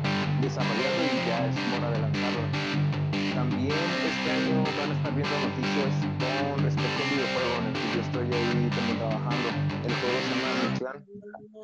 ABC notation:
X:1
M:4/4
L:1/8
Q:1/4=156
K:C
V:1 name="Overdriven electric guitar" clef=bass
[G,,D,G,] [G,,D,] [G,,D,] [G,,D,G,] [C,G,C] [C,G,C] [F,,C,F,] [F,,C,] | [G,,D,G,] [G,,D,] [G,,D,] [G,,D,G,] [G,,D,] [G,,D,G,] [G,,D,] [G,,D,] | [G,,D,G,] [G,,D,] [G,,D,] [G,,D,G,] [C,G,C] [C,G,C] [C,G,C] [C,G,] | [G,,D,G,] [G,,D,] [G,,D,] [G,,D,G,] [G,,D,] [G,,D,G,] [G,,D,] [G,,D,] |
[G,,D,G,] [G,,D,] [G,,D,] [G,,D,G,] [C,G,C] [C,G,C] [F,,C,F,] [F,,C,] | [G,,D,G,] [G,,D,] [G,,D,] [G,,D,G,] [G,,D,] [G,,D,G,] [G,,D,] [G,,D,] | [G,,D,G,] [G,,D,] [G,,D,] [G,,D,G,] [C,G,C] [C,G,C] [C,G,C] [C,G,] |]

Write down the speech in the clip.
desarrollando y ya es hora de lanzarla. También este año van a estar viendo noticias con respecto a un videojuego en el que yo estoy ahí también trabajando. El juego se llama Mi Clan.